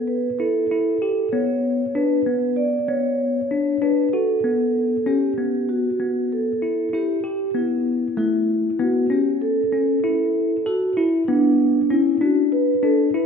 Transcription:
Already playing: tine electric piano B3, vibraphone A4
0.07 vibraphone B4
0.39 tine electric piano E4, vibraphone A4
0.71 tine electric piano E4
1.02 tine electric piano G4
1.32 tine electric piano B3, vibraphone C#5
1.95 tine electric piano D4, vibraphone B4
2.27 tine electric piano B3
2.56 vibraphone D5
2.88 tine electric piano B3, vibraphone C#5
3.51 tine electric piano D4
3.82 tine electric piano D4, vibraphone B4
4.13 tine electric piano F#4, vibraphone A4
4.44 tine electric piano B3
5.06 tine electric piano C#4, vibraphone G4
5.38 tine electric piano B3
5.69 vibraphone F#4
6.00 tine electric piano B3
6.32 vibraphone A4
6.62 tine electric piano E4
6.93 tine electric piano E4, vibraphone G4
7.24 tine electric piano G4
7.55 tine electric piano B3, vibraphone E4
8.17 tine electric piano A3, vibraphone E4
8.80 tine electric piano B3, vibraphone F#4
9.10 tine electric piano C#4, vibraphone G4
9.41 vibraphone A4
9.73 tine electric piano C#4
10.04 tine electric piano E4
10.66 vibraphone F#4, tine electric piano A4
10.97 vibraphone E4, tine electric piano E4
11.28 tine electric piano B3, vibraphone D4
11.90 tine electric piano C#4, vibraphone E4
12.21 tine electric piano D4, vibraphone F#4
12.52 vibraphone B4
12.83 tine electric piano D4, vibraphone A4
13.14 tine electric piano E4, vibraphone B4

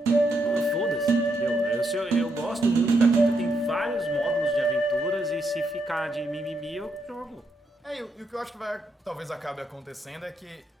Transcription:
0.06 oud D4, ney D#5, riq
0.11 ney D5
0.31 riq
0.56 riq
1.08 riq
1.34 riq
1.47 riq
1.73 riq
1.85 riq
1.97 riq
2.11 riq
2.37 riq
2.50 riq
2.63 riq
2.75 riq
2.88 riq
3.01 riq
3.13 oud D4, ney D5, riq

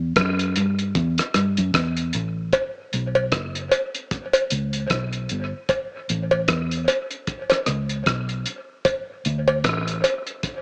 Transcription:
Already playing: fingered electric bass E2
0.16 fingered electric bass F#2, kick, cross-stick, closed hi-hat
0.39 closed hi-hat
0.56 fingered electric bass G2, closed hi-hat
0.79 closed hi-hat
0.95 fingered electric bass E2, kick, closed hi-hat
1.18 cross-stick, closed hi-hat
1.34 fingered electric bass G2, cross-stick, closed hi-hat
1.57 fingered electric bass F#2, closed hi-hat
1.74 fingered electric bass E2, kick, cross-stick, closed hi-hat
1.97 closed hi-hat
2.13 fingered electric bass A1, closed hi-hat
2.53 kick, closed hi-hat, cowbell
2.93 fingered electric bass B1, closed hi-hat
3.15 cowbell
3.32 fingered electric bass F#1, kick, cross-stick, closed hi-hat
3.55 closed hi-hat
3.71 closed hi-hat, cowbell
3.94 closed hi-hat
4.11 kick, closed hi-hat
4.33 closed hi-hat, cowbell
4.50 fingered electric bass C#2, closed hi-hat
4.73 closed hi-hat
4.90 fingered electric bass B1, kick, cross-stick, closed hi-hat
5.13 closed hi-hat
5.29 fingered electric bass G1, closed hi-hat
5.69 kick, closed hi-hat, cowbell
6.09 fingered electric bass A1, closed hi-hat
6.31 cowbell
6.48 fingered electric bass E2, kick, cross-stick, closed hi-hat
6.71 closed hi-hat
6.88 closed hi-hat, cowbell
7.11 closed hi-hat
7.27 kick, closed hi-hat
7.50 cross-stick, closed hi-hat, cowbell
7.66 fingered electric bass C#2, cross-stick, closed hi-hat
7.89 closed hi-hat
8.06 fingered electric bass B1, kick, cross-stick, closed hi-hat
8.29 closed hi-hat
8.46 closed hi-hat
8.85 kick, closed hi-hat, cowbell
9.25 fingered electric bass D2, closed hi-hat
9.48 cowbell
9.64 fingered electric bass A1, kick, cross-stick, closed hi-hat
9.88 closed hi-hat
10.04 closed hi-hat, cowbell
10.27 closed hi-hat
10.43 kick, closed hi-hat

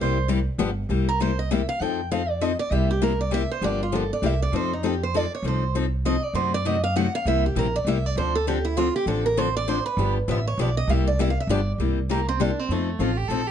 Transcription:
Already playing: upright bass C2, steel-string acoustic guitar C3
0.00 steel-string acoustic guitar G3 A#3 E4 G4 C5
0.28 steel-string acoustic guitar C3 G3 A#3 E4 G4
0.58 upright bass G1, steel-string acoustic guitar D3 F3 B3 D4 G4
0.89 upright bass C2, steel-string acoustic guitar C3 G3 A#3 E4 G4
1.09 steel-string acoustic guitar A#4
1.20 steel-string acoustic guitar C3 G3 A#3 E4 G4 C5
1.39 steel-string acoustic guitar D#5
1.51 steel-string acoustic guitar C3 G3 A#3 E4 G4 E5
1.69 steel-string acoustic guitar F5
1.80 upright bass F2, steel-string acoustic guitar F3 C4 D#4 A4 G5
2.11 steel-string acoustic guitar F3 C4 D#4 A4 F5
2.29 steel-string acoustic guitar D5
2.41 steel-string acoustic guitar F3 C4 D#4 A4 D#5
2.59 steel-string acoustic guitar D5
2.71 upright bass C2, steel-string acoustic guitar C3 G3 A#3 E4 G4 E5
2.91 steel-string acoustic guitar G4
3.02 steel-string acoustic guitar C3 G3 A#3 E4 G4 A#4
3.21 steel-string acoustic guitar D5
3.31 steel-string acoustic guitar C3 G3 A#3 E4 G4 E5
3.51 steel-string acoustic guitar C5
3.61 upright bass G1, steel-string acoustic guitar D3 F3 A#3 D4 G4 D5
3.83 steel-string acoustic guitar F4
3.92 steel-string acoustic guitar D3 F3 A#3 D4 G4 A4
4.13 steel-string acoustic guitar D5
4.22 upright bass C2, steel-string acoustic guitar C3 G3 A#3 E4 G4
4.26 steel-string acoustic guitar E5
4.42 steel-string acoustic guitar D5
4.52 upright bass F2, steel-string acoustic guitar F3 C4 D#4 A4 C5
4.73 steel-string acoustic guitar D#4
4.83 steel-string acoustic guitar F3 C4 D#4 G4 A4
5.03 steel-string acoustic guitar C5
5.14 steel-string acoustic guitar F3 C4 D#4 A4 D5
5.35 steel-string acoustic guitar C#5
5.43 upright bass C2, steel-string acoustic guitar F3 C4 D#4 A4
5.48 steel-string acoustic guitar C5
5.75 steel-string acoustic guitar F3 C4 D#4 A4
6.05 steel-string acoustic guitar F3 C4 D#4 A4 D#5
6.24 steel-string acoustic guitar D5
6.33 upright bass F#2, steel-string acoustic guitar C3 F#3 A3 D#4 F#4 C5
6.54 steel-string acoustic guitar D5
6.65 steel-string acoustic guitar C3 F#3 A3 D#4 F#4 D#5
6.84 steel-string acoustic guitar F5
6.96 steel-string acoustic guitar C3 F#3 A3 D#4 F#4 F#5
7.15 steel-string acoustic guitar F5
7.25 upright bass C2, steel-string acoustic guitar C3 G3 A#3 E4 G4 E5
7.46 steel-string acoustic guitar G4
7.55 upright bass A#1, steel-string acoustic guitar C3 G3 A#3 E4 G4 A#4
7.76 steel-string acoustic guitar D5
7.85 upright bass C2, steel-string acoustic guitar C3 G3 A#3 E4 G4 E5
8.06 steel-string acoustic guitar D5
8.16 upright bass D2, steel-string acoustic guitar D3 F3 C4 D4 A4 C5
8.35 steel-string acoustic guitar A4
8.47 steel-string acoustic guitar D3 F3 C4 D4 G4 A4
8.65 steel-string acoustic guitar E4
8.77 steel-string acoustic guitar D3 F3 C4 D4 F4 A4
8.96 steel-string acoustic guitar G4
9.06 upright bass A1, steel-string acoustic guitar D3 F3 C4 D4 A4
9.26 steel-string acoustic guitar A#4
9.37 steel-string acoustic guitar D3 F3 C4 D4 A4 C5
9.57 steel-string acoustic guitar D5
9.68 steel-string acoustic guitar D3 F3 C4 D4 A4 C5
9.86 steel-string acoustic guitar B4
9.97 upright bass G1, steel-string acoustic guitar D3 F3 B3 D4 G4
10.28 upright bass A1, steel-string acoustic guitar D3 F3 B3 D4 G4 E5
10.48 steel-string acoustic guitar C#5
10.58 upright bass B1, steel-string acoustic guitar D3 F3 B3 D4 G4 D5
10.77 steel-string acoustic guitar D#5
10.87 upright bass C2, steel-string acoustic guitar C3 G3 A#3 E4 G4 E5
11.07 steel-string acoustic guitar D5
11.19 steel-string acoustic guitar C3 G3 A#3 E4 G4 E5
11.30 steel-string acoustic guitar F5
11.40 steel-string acoustic guitar E5
11.47 upright bass G1, steel-string acoustic guitar D3 F3 B3 D4 G4 D5
11.78 upright bass C2, steel-string acoustic guitar C3 G3 A#3 E4 G4
12.09 steel-string acoustic guitar C3 G3 A#3 E4 G4
12.29 steel-string acoustic guitar C4
12.40 steel-string acoustic guitar C3 G3 A#3 D4 E4 G4
12.59 steel-string acoustic guitar C4
12.69 upright bass F2, steel-string acoustic guitar F3 A3 C4 D#4 A4
12.99 upright bass A1, steel-string acoustic guitar F3 C4 D#4 A4, violin F4
13.17 violin G4
13.28 upright bass A#1, steel-string acoustic guitar F3 C4 D#4 A4, violin A4
13.47 violin G4

